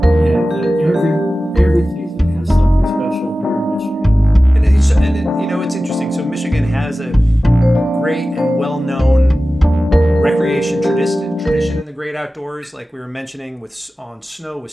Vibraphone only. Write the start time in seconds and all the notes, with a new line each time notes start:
0.03 A#4
0.50 G4
0.63 A#4
0.94 G4
1.56 A#4
7.62 C5
7.75 D5
8.38 C5
9.00 C5
9.92 A#4
10.40 G4
10.53 A#4
10.84 G4
11.45 A#4